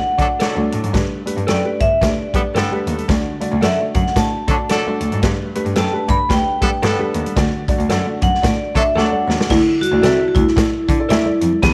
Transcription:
Already playing: upright piano A3 D4 F#4 D5, vibraphone F#5
0.18 cello D3, horn section F#3 D4 A4, upright piano A3 D4 F#4 D5, kick, closed hi-hat
0.40 horn section F#3 D4 A4, clean electric guitar A4 D5 F#5, snare, closed hi-hat
0.55 cello D2, upright piano A3 D4 F#4 D5, high conga
0.72 cello A2, closed hi-hat, muted conga
0.84 cello G#2, closed hi-hat, high conga
0.93 upright piano G2 A3 D4 G4 B4, cello G2, kick, snare, closed hi-hat, low conga
1.26 upright piano A3 D4 G4 B4, closed hi-hat, high conga
1.37 cello G2, closed hi-hat
1.47 cello F#2, clean electric guitar A4 B4 G5, vibraphone D5, snare, closed hi-hat
1.65 upright piano A3 D4 G4 B4
1.80 cello G2, vibraphone E5, kick, closed hi-hat, high conga, low conga
2.02 cello D2, upright piano A3 D4 G4 B4, vibraphone D5, kick, snare, closed hi-hat, muted conga, low conga
2.33 horn section D3 B3 A4, cello G3, upright piano A3 D4 G4 B4, kick, closed hi-hat, muted conga
2.54 cello G2, horn section D3 B3 A4, clean electric guitar A4 B4 G5, snare, closed hi-hat, muted conga
2.71 upright piano A3 D4 G4 B4, high conga
2.87 cello D#2, closed hi-hat, muted conga
2.98 closed hi-hat, high conga
3.09 cello D2, upright piano D3 A3 D4 F#4 D5, kick, snare, closed hi-hat, low conga
3.40 upright piano A3 D4 F#4 D5, closed hi-hat, muted conga, high conga
3.52 cello D2
3.62 cello F#2, clean electric guitar A4 D5 F#5, vibraphone E5, snare, closed hi-hat
3.79 upright piano A3 D4 F#4 D5
3.94 cello F#2, vibraphone F#5, kick, closed hi-hat, high conga, low conga
4.07 snare
4.16 cello A2, upright piano A3 D4 F#4 D5, vibraphone A5, kick, snare, closed hi-hat, muted conga, low conga
4.48 cello D3, horn section F#3 D4 A4, upright piano A3 D4 F#4 D5, kick, closed hi-hat, muted conga
4.69 horn section F#3 D4 A4, clean electric guitar A4 D5 F#5, snare, closed hi-hat, muted conga
4.87 upright piano A3 D4 F#4 D5, high conga
5.01 cello D2, closed hi-hat, muted conga
5.12 cello G#2, closed hi-hat, high conga
5.23 cello G2, upright piano G2 A3 D4 G4 B4, kick, snare, closed hi-hat, muted conga, low conga
5.55 upright piano A3 D4 G4 B4, closed hi-hat, high conga
5.66 cello G2, closed hi-hat
5.76 cello F#2, clean electric guitar A4 B4 G5, vibraphone A5, snare, closed hi-hat
5.93 upright piano A3 D4 G4 B4
6.08 cello G2, vibraphone B5, kick, closed hi-hat, muted conga, high conga, low conga
6.30 cello D2, upright piano A3 D4 G4 B4, vibraphone G5, kick, snare, closed hi-hat, muted conga, low conga
6.61 horn section D3 B3 A4, cello G3, upright piano A3 D4 G4 B4, kick, closed hi-hat, muted conga
6.82 cello G2, horn section D3 B3 A4, clean electric guitar A4 B4 G5, snare, closed hi-hat, muted conga
6.99 upright piano A3 D4 G4 B4, high conga
7.14 cello D#2, closed hi-hat
7.26 closed hi-hat, high conga
7.36 cello D2, upright piano D3 A3 D4 F#4 D5, kick, snare, closed hi-hat, muted conga, low conga
7.68 upright piano A3 D4 F#4 D5, kick, closed hi-hat, muted conga, high conga
7.79 cello D2, closed hi-hat
7.89 cello F#2, clean electric guitar A4 D5 F#5, snare, closed hi-hat
8.06 upright piano A3 D4 F#4 D5
8.22 cello F#2, vibraphone F#5, kick, closed hi-hat, high conga, low conga
8.35 snare
8.42 cello A2, upright piano A3 D4 F#4 D5, vibraphone D5, kick, snare, closed hi-hat, muted conga, low conga
8.75 cello D3, horn section F#3 D4 A4, upright piano A3 D4 F#4 D5, vibraphone E5, kick, closed hi-hat, muted conga
8.95 cello D2, horn section F#3 D4 A4, clean electric guitar A4 D5 F#5, vibraphone F#5, snare, muted conga
9.11 upright piano A3 D4 F#4 D5, high conga
9.28 cello D#2, snare, muted conga
9.40 snare, high conga
9.49 cello D2, upright piano D3 E4 A4 D5, vibraphone E4, kick, snare, crash, muted conga, low conga
9.81 vibraphone F#4, closed hi-hat, muted conga, high conga
9.92 cello D2, upright piano E4 A4 D5
10.02 cello C2, clean electric guitar A4 D5 E5, snare, closed hi-hat, muted conga, high conga
10.19 upright piano E4 A4 E5
10.28 vibraphone F#4
10.35 cello D2, vibraphone E4, kick, closed hi-hat, muted conga, high conga, low conga
10.48 snare
10.56 cello A2, upright piano E4 A4 D5, kick, snare, closed hi-hat
10.88 cello D3, kick, closed hi-hat, muted conga
10.99 upright piano E4 A4 D5
11.09 cello D2, vibraphone E4, clean electric guitar A4 D5 E5, snare, closed hi-hat, muted conga
11.26 upright piano E4 A4 D5, high conga
11.41 cello F2, closed hi-hat
11.53 high conga
11.62 cello E2, upright piano E3 E4 G4 B4, vibraphone B3, kick, snare, closed hi-hat, low conga

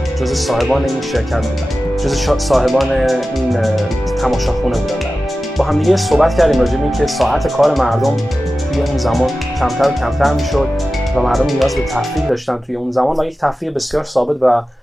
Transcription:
Already playing: analog synth bass D2, nylon-string guitar D3 D4 F#4 C5, analog synth pad E3 C4 F#4
0.05 vibraphone B4, kick, closed hi-hat, cabasa
0.33 analog synth bass D2, vibraphone A4, low conga, cabasa
0.48 closed hi-hat, cabasa
0.60 finger snap, kick, closed hi-hat, cabasa
0.75 analog synth bass D2
0.88 cabasa
1.02 closed hi-hat, high conga, cabasa
1.15 kick, closed hi-hat, cabasa
1.30 analog synth bass D2, cabasa
1.38 nylon-string guitar D3 D4, vibraphone D5
1.42 nylon-string guitar E4 F#4 D5, vibraphone C5, high conga, cabasa
1.57 closed hi-hat, cabasa
1.69 analog synth bass G1, nylon-string guitar G3 D4 E4 B4, analog synth pad G4, vibraphone B4, kick, closed hi-hat, cabasa
1.85 low conga
1.98 cabasa
2.09 nylon-string guitar G3 D4 E4
2.13 analog synth bass G1, nylon-string guitar B4, closed hi-hat, low conga, cabasa
2.26 vibraphone D5, kick, closed hi-hat, cabasa
2.53 analog synth bass G1, vibraphone E5, low conga, cabasa
2.68 closed hi-hat, cabasa
2.81 finger snap, kick, closed hi-hat, cabasa
2.95 analog synth bass G1
3.09 cabasa
3.23 closed hi-hat, high conga, cabasa
3.36 kick, closed hi-hat, cabasa
3.50 analog synth bass G2, cabasa
3.64 vibraphone C5, high conga, cabasa
3.78 closed hi-hat, cabasa
3.89 analog synth bass G1, nylon-string guitar G3 D4 E4 B4, vibraphone B4, kick, closed hi-hat, cabasa
4.06 low conga
4.19 cabasa
4.29 nylon-string guitar G3 D4 E4
4.33 analog synth bass G1, nylon-string guitar B4, closed hi-hat, low conga, cabasa
4.46 kick, closed hi-hat, cabasa
4.73 analog synth bass G1, vibraphone D5, low conga, cabasa
4.88 closed hi-hat, cabasa
5.01 finger snap, kick, closed hi-hat, cabasa
5.16 analog synth bass G1
5.29 cabasa
5.43 closed hi-hat, high conga, cabasa
5.56 kick, closed hi-hat, cabasa
5.71 analog synth bass G2, cabasa
5.84 vibraphone F#5, high conga, cabasa
5.98 closed hi-hat, cabasa
6.09 analog synth bass A1, analog synth pad C3, nylon-string guitar A3 E4 G4 C5, kick, closed hi-hat, cabasa
6.14 vibraphone E5
6.26 low conga
6.39 cabasa
6.49 analog synth bass A1, nylon-string guitar A3 E4 G4, closed hi-hat, low conga
6.54 nylon-string guitar B4 C5, cabasa
6.66 vibraphone G5, kick, closed hi-hat, cabasa
6.93 analog synth bass A1, vibraphone F#5, low conga, cabasa
7.08 closed hi-hat, cabasa
7.21 vibraphone E5, finger snap, kick, closed hi-hat, cabasa
7.36 analog synth bass A1
7.49 cabasa
7.63 closed hi-hat, high conga, cabasa
7.76 vibraphone G5, kick, closed hi-hat, cabasa
7.91 analog synth bass A2, cabasa
8.03 vibraphone B4, high conga, cabasa
8.18 closed hi-hat, cabasa
8.29 analog synth bass D2, nylon-string guitar D3 D4 F#4 C5, analog synth pad E3 C4 F#4, kick, closed hi-hat, cabasa
8.34 vibraphone A4
8.46 low conga, cabasa
8.59 vibraphone D5, cabasa
8.70 analog synth bass D2, nylon-string guitar D3 D4 E4, closed hi-hat, low conga, cabasa
8.76 nylon-string guitar F#4 C5
8.86 kick, closed hi-hat, cabasa
9.09 vibraphone G5
9.14 analog synth bass D2, vibraphone F#5, low conga, cabasa
9.28 closed hi-hat, cabasa
9.41 finger snap, kick, closed hi-hat, cabasa
9.56 analog synth bass D2, cabasa
9.70 vibraphone F#5, cabasa
9.84 closed hi-hat, high conga, cabasa
9.97 vibraphone E5, kick, closed hi-hat, cabasa
10.11 analog synth bass D2, cabasa
10.22 nylon-string guitar D3 D4 F#4 D5, high conga, cabasa
10.39 closed hi-hat, cabasa
10.49 analog synth bass G1, analog synth pad E3 G4, nylon-string guitar G3 D4 E4 B4, vibraphone D5, kick, closed hi-hat, cabasa
10.80 vibraphone E5, cabasa
10.90 analog synth bass G1, nylon-string guitar G3 D4 E4
10.94 nylon-string guitar A4 B4, closed hi-hat, cabasa, claves
11.07 kick, closed hi-hat, cabasa
11.34 analog synth bass G1, vibraphone A4, cabasa
11.49 closed hi-hat, cabasa
11.62 vibraphone B4, finger snap, kick, closed hi-hat, cabasa
11.76 analog synth bass G1, claves
11.90 vibraphone F#5, cabasa
12.04 closed hi-hat, cabasa
12.17 vibraphone E5, kick, closed hi-hat, cabasa

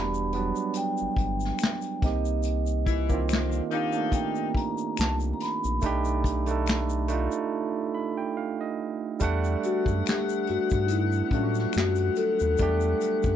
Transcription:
Already playing: analog synth bass E1, tine electric piano G3 B3 D4 F#4 G4, vibraphone B5
0.14 shaker
0.33 tine electric piano G3 B3 D4, closed hi-hat
0.37 tine electric piano F#3
0.56 shaker
0.73 vibraphone G5, closed hi-hat, shaker
0.97 shaker
1.01 analog synth bass G1
1.16 analog synth bass G1, kick, closed hi-hat
1.40 snare, shaker
1.59 finger snap, closed hi-hat, shaker
1.63 snare, clap
1.82 closed hi-hat, shaker
2.02 analog synth bass C2, tine electric piano A#3 C4 D#4, vibraphone D#5, kick, closed hi-hat
2.06 tine electric piano G4, snare
2.25 shaker
2.43 closed hi-hat, shaker
2.67 shaker
2.86 saxophone section E3 E4, kick, closed hi-hat, shaker
3.09 tine electric piano D#3 A#3 C4, kick, shaker
3.14 tine electric piano F4
3.28 saxophone section D3 C4, finger snap, closed hi-hat, shaker
3.33 snare, clap
3.52 shaker
3.71 saxophone section D#3 D#4, tine electric piano A#3 D4 D#4, vibraphone F5, closed hi-hat
3.75 tine electric piano G4
3.93 tine electric piano A#3 D4 D#4, shaker
3.97 tine electric piano A3
4.12 vibraphone G5, kick, closed hi-hat, shaker
4.35 shaker
4.55 vibraphone A#5, kick, closed hi-hat
4.78 shaker
4.97 analog synth bass C2, vibraphone A5, finger snap, snare, closed hi-hat, shaker
5.02 clap
5.20 shaker
5.33 vibraphone A#5
5.40 vibraphone B5, snare, closed hi-hat
5.64 analog synth bass A#1, shaker
5.82 analog synth bass B1, tine electric piano A3 D4 D#4, kick, closed hi-hat, shaker
5.86 tine electric piano G4
6.05 shaker
6.24 kick, closed hi-hat, shaker
6.46 tine electric piano A3 D4 D#4, closed hi-hat, shaker
6.51 tine electric piano A4
6.66 finger snap, snare, closed hi-hat, shaker
6.70 clap
6.89 shaker
7.08 tine electric piano A3 D4 D#4, closed hi-hat, shaker
7.13 tine electric piano F4
7.32 shaker
7.94 tine electric piano B5
8.17 tine electric piano G5
8.37 tine electric piano F5
8.61 tine electric piano D#5
9.20 analog synth bass E2, saxophone section D3 B3 F#5, tine electric piano G3 A3 D4, kick, closed hi-hat, shaker
9.24 tine electric piano F#5
9.44 shaker
9.63 vibraphone F#4, closed hi-hat, shaker
9.86 analog synth bass F#2, kick, shaker
10.05 vibraphone G4, finger snap, snare, closed hi-hat, shaker
10.10 clap
10.29 shaker
10.47 analog synth bass G2, vibraphone F#4, closed hi-hat
10.70 analog synth bass G2, kick, shaker
10.85 vibraphone D#4, closed hi-hat
10.90 vibraphone E4, shaker
11.12 shaker
11.28 vibraphone C#4, kick
11.32 analog synth bass A2, tine electric piano F#3 A3 D4, vibraphone D4, closed hi-hat
11.37 tine electric piano F4
11.43 tine electric piano F#4
11.55 snare, shaker
11.73 analog synth bass F#2, vibraphone F#4, finger snap, closed hi-hat, shaker
11.77 snare, clap
11.96 closed hi-hat, shaker
12.16 vibraphone A4, closed hi-hat, shaker
12.39 analog synth bass D#2, shaker
12.57 analog synth bass E2, tine electric piano G3 A3 D4, kick, closed hi-hat, shaker
12.63 tine electric piano G4
12.81 shaker
13.01 closed hi-hat, shaker
13.23 analog synth bass F#2, kick, shaker

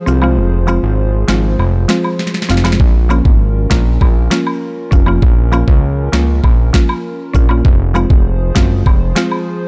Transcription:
Already playing: analog synth pad F3 F4 G#4 C5
0.06 analog synth bass C2, synth pluck C4 F4, cabasa
0.22 synth pluck F3 G#3 C4 F4, high woodblock
0.37 analog synth bass F1
0.67 synth pluck F3 G#3 C4 F4, cabasa, high woodblock
0.83 analog synth bass G#1
1.28 analog synth bass G#1, synth pluck F3 G#3 C4 F4, snare, cabasa
1.59 analog synth bass F1, high woodblock
1.88 synth pluck F3 G#3 C4 F4, snare, cabasa
2.04 high woodblock
2.19 snare
2.27 snare
2.34 snare
2.42 snare
2.49 analog synth bass F1, synth pluck C4 F4, snare, cabasa
2.57 snare
2.64 synth pluck F3 G#3 C4 F4, snare, high woodblock
2.72 snare
2.80 analog synth bass A#1, analog synth pad C#4 A#4, kick
3.09 synth pluck F3 A#3 C#4 F4, cabasa, high woodblock
3.25 analog synth bass G#1, kick
3.70 analog synth bass A#1, synth pluck F3 A#3 C#4 F4, kick, snare, cabasa
4.01 analog synth bass A#1, kick, high woodblock
4.30 synth pluck F3 A#3 C#4 F4, snare, cabasa
4.47 high woodblock
4.91 analog synth bass F1, synth pluck C#4 F4, kick, cabasa
5.06 synth pluck F3 A#3 C#4 F4, high woodblock
5.22 analog synth bass A#1, kick
5.52 synth pluck F3 A#3 C#4 F4, cabasa, high woodblock
5.68 analog synth bass C#2, kick
6.12 analog synth bass C#2, synth pluck F3 A#3 C#4 F4, snare, cabasa
6.44 analog synth bass A#1, kick, high woodblock
6.73 synth pluck F3 A#3 C#4 F4, kick, snare, cabasa
6.89 high woodblock
7.33 analog synth bass A#1, synth pluck C#4 F4, kick, cabasa
7.49 synth pluck F3 A#3 C#4 F4, high woodblock
7.65 analog synth bass F1, analog synth pad F3 F4 G#4 C5, kick
7.94 synth pluck F3 G#3 C4 F4, cabasa, high woodblock
8.10 analog synth bass F1, kick
8.55 analog synth bass F#1, synth pluck F3 G#3 C4 F4, kick, snare, cabasa
8.86 analog synth bass F1, kick, high woodblock
9.15 synth pluck F3 G#3 C4 F4, snare, cabasa
9.31 high woodblock

